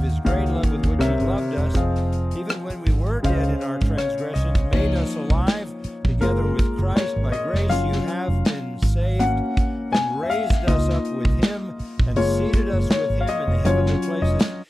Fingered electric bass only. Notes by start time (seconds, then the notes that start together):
Already playing: D#2
0.27 C#2
0.84 D#2
0.99 C2
1.20 G1
1.57 E1
1.75 F1
2.70 muted fingered electric bass stroke
2.87 G#1
3.25 C#2
3.82 G#2
4.36 C2
4.73 C#2
5.30 C2
5.85 muted fingered electric bass stroke
6.05 A#1
6.21 F#1
6.79 F#1
7.16 G#1
7.53 F1
7.71 F#1
8.28 F1
8.82 G#1
10.68 C#2
11.25 C2
11.80 muted fingered electric bass stroke
12.00 A#1
12.15 F#1
12.73 F#1
12.89 muted fingered electric bass stroke
13.10 G#1
13.47 F1
13.64 F#1
14.22 F1